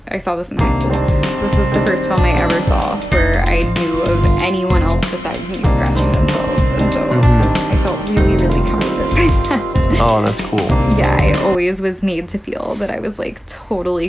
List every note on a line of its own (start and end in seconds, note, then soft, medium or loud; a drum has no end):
0.58 1.03 C2 loud
0.58 0.88 D#3 medium
0.58 0.89 G3 medium
0.58 0.88 A#3 medium
0.58 0.89 C4 medium
0.58 0.90 D4 loud
0.58 kick loud
0.58 closed hi-hat medium
0.81 closed hi-hat soft
0.90 1.65 D#3 medium
0.90 1.65 G3 medium
0.90 2.13 C4 medium
0.90 1.66 C4 medium
0.90 1.66 D4 loud
0.94 closed hi-hat medium
1.08 1.20 D2 medium
1.08 kick loud
1.08 closed hi-hat medium
1.23 snare loud
1.23 clap loud
1.23 closed hi-hat medium
1.41 muted upright bass stroke soft
1.53 1.81 C2 medium
1.53 kick medium
1.53 closed hi-hat medium
1.72 2.13 D#3 medium
1.72 2.14 G3 medium
1.72 2.15 C4 medium
1.72 2.15 D4 loud
1.72 closed hi-hat medium
1.87 closed hi-hat medium
2.17 2.45 A#1 medium
2.17 2.64 D4 medium
2.17 kick medium
2.17 closed hi-hat medium
2.34 2.92 D#3 medium
2.34 2.93 G3 medium
2.34 2.93 C4 medium
2.34 2.94 D4 medium
2.34 closed hi-hat soft
2.50 snare loud
2.50 clap medium
2.50 closed hi-hat medium
2.67 kick medium
2.82 closed hi-hat medium
3.02 closed hi-hat medium
3.12 3.56 F1 loud
3.12 3.40 D#4 loud
3.12 kick loud
3.12 closed hi-hat medium
3.33 closed hi-hat soft
3.43 4.65 F4 loud
3.43 closed hi-hat medium
3.62 3.73 A1 medium
3.62 closed hi-hat medium
3.76 snare loud
3.76 clap medium
3.76 closed hi-hat medium
3.94 muted upright bass stroke soft
4.06 4.34 G1 medium
4.06 closed hi-hat medium
4.24 kick medium
4.24 closed hi-hat medium
4.39 closed hi-hat medium
4.69 4.98 F1 medium
4.69 4.98 C4 medium
4.69 kick medium
4.69 closed hi-hat medium
4.90 closed hi-hat soft
5.03 snare loud
5.03 clap medium
5.03 closed hi-hat medium
5.34 closed hi-hat medium
5.54 closed hi-hat medium
5.63 6.08 C2 loud
5.63 5.93 D#3 medium
5.63 5.94 G3 medium
5.63 5.93 A#3 medium
5.63 5.94 C4 medium
5.63 5.95 D4 loud
5.63 kick loud
5.63 closed hi-hat medium
5.86 closed hi-hat soft
5.95 6.70 D#3 medium
5.95 6.70 G3 medium
5.95 7.18 C4 medium
5.95 6.71 C4 medium
5.95 6.71 D4 loud
5.95 closed hi-hat medium
6.14 6.25 D2 medium
6.14 kick loud
6.14 closed hi-hat soft
6.28 snare loud
6.28 clap medium
6.28 closed hi-hat medium
6.46 muted upright bass stroke soft
6.58 6.86 C2 medium
6.58 kick medium
6.58 closed hi-hat medium
6.77 7.19 D#3 medium
6.77 7.19 G3 medium
6.77 7.20 C4 medium
6.77 7.20 D4 loud
6.77 closed hi-hat medium
6.92 closed hi-hat medium
7.22 7.50 A#1 medium
7.22 7.70 D4 medium
7.22 kick medium
7.22 closed hi-hat medium
7.40 7.98 D#3 loud
7.40 7.98 G3 medium
7.40 7.99 C4 medium
7.40 7.99 D4 loud
7.40 closed hi-hat medium
7.55 snare loud
7.55 clap medium
7.55 closed hi-hat medium
7.73 kick medium
7.87 closed hi-hat medium
8.07 closed hi-hat medium
8.16 8.61 F1 loud
8.16 8.76 D#3 medium
8.16 8.76 G3 medium
8.16 8.77 A3 medium
8.16 8.77 C4 medium
8.16 8.45 D#4 loud
8.16 kick loud
8.16 closed hi-hat medium
8.39 closed hi-hat soft
8.49 9.71 F4 medium
8.49 closed hi-hat medium
8.67 8.79 A1 medium
8.67 closed hi-hat medium
8.78 10.56 D#3 medium
8.78 10.57 G3 medium
8.78 10.57 A3 medium
8.78 10.58 C4 loud
8.78 snare loud
8.78 closed hi-hat medium
8.82 clap loud
8.99 muted upright bass stroke soft
9.11 9.39 G1 medium
9.11 closed hi-hat medium
9.29 kick loud
9.29 closed hi-hat medium
9.45 closed hi-hat medium
9.74 10.03 F1 medium
9.74 10.03 C4 medium
9.74 kick medium
9.74 closed hi-hat medium
9.96 closed hi-hat soft
10.09 closed hi-hat medium
10.27 snare medium
10.27 closed hi-hat soft
10.39 snare medium
10.39 closed hi-hat medium
10.58 snare medium
10.58 closed hi-hat medium
10.69 11.14 C2 loud
10.69 10.99 D#3 medium
10.69 10.99 G3 medium
10.69 10.98 A#3 medium
10.69 11.00 C4 medium
10.69 11.00 D4 loud
10.69 kick loud
10.69 closed hi-hat medium
10.91 closed hi-hat soft
11.00 11.55 D#3 medium
11.00 11.55 G3 medium
11.00 11.55 C4 medium
11.00 11.55 D4 loud
11.04 closed hi-hat medium
11.19 11.31 D2 medium
11.19 kick loud
11.19 closed hi-hat soft
11.34 snare loud
11.34 clap loud
11.34 closed hi-hat medium
11.52 muted upright bass stroke soft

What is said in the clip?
I saw this in high school. This was the first film I ever saw where I knew of anyone else besides me scratching themselves, and so Mm-hmm. I felt really, really comforted by that. oh that's cool yeah, I always was made to feel that I was like totally